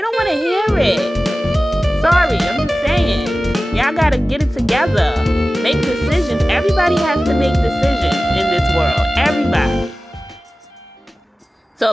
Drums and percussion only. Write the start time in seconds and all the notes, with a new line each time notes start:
0.69 kick, closed hi-hat
0.97 snare, closed hi-hat
1.15 closed hi-hat
1.26 snare, closed hi-hat
1.54 kick, closed hi-hat
1.72 closed hi-hat
1.83 kick, closed hi-hat
2.12 kick, closed hi-hat
2.30 closed hi-hat
2.40 snare, closed hi-hat
2.69 closed hi-hat
2.87 closed hi-hat
2.97 kick, closed hi-hat
3.26 snare, closed hi-hat
3.44 closed hi-hat
3.55 snare, closed hi-hat
3.83 closed hi-hat
4.02 kick, closed hi-hat
4.12 closed hi-hat
4.41 kick, closed hi-hat
4.59 closed hi-hat
4.69 snare, closed hi-hat
4.98 kick, closed hi-hat
5.16 closed hi-hat
5.26 kick, closed hi-hat
5.55 snare, closed hi-hat
5.73 closed hi-hat
5.83 snare, closed hi-hat
6.12 kick, open hi-hat
6.30 closed hi-hat
6.40 kick, closed hi-hat
6.69 kick, closed hi-hat
6.87 closed hi-hat
6.97 snare, closed hi-hat
7.26 closed hi-hat
7.44 closed hi-hat
7.55 kick, closed hi-hat
7.83 kick, snare, closed hi-hat
8.01 closed hi-hat
8.12 snare, closed hi-hat
8.40 closed hi-hat
8.58 kick, closed hi-hat
8.69 closed hi-hat
8.98 kick, closed hi-hat
9.15 closed hi-hat
9.26 snare, closed hi-hat
9.55 kick, crash